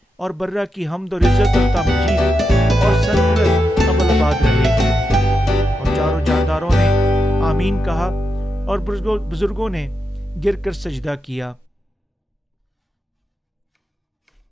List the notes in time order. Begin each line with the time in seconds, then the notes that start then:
1.21 G1 D3 F#3 B3 D4 G4 G5
1.45 F#5
1.53 D3 F#3 B3 D4 G4
1.76 G5
1.85 D2 D3 F#3 B3 D4 G4 F#5
2.08 E5
2.17 D3 F#3 B3 D4 G4
2.39 D5
2.49 A1 C#3 E3 A3 C#4 G4 C#5
2.70 B4
2.81 C#3 E3 A3 C#4 G4
3.03 C#5
3.12 E2 C#3 E3 A3 C#4 G4
3.17 B4
3.36 A4
3.44 C#3 E3 A3 C#4 G4
3.76 D2 D3 A3 C4 F#4 A4 A5
4.00 F#5
4.09 D3 A3 C4 F#4 A4
4.31 G5
4.42 A1 D3 A3 C4 F#4 A4
4.46 F#5
4.64 E5
4.77 D3 A3 C4 F#4 A4 F#5
5.10 G1 D3 F#3 B3 D4 G4 G5
5.47 D3 F#3 B3 D4 G4
5.84 D2 D3 F#3 B3 D4 G4
6.26 D3 F#3 B3 D4 G4
6.69 G1 G2 D3 B3 D4 G4 G5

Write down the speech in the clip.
اور برا کی حمد اور عزت اور تمجید اور سنتلت ابل آباد رہے۔ اور چاروں جانداروں نے آمین کہا اور بزرگوں نے گر کر سجدہ کیا۔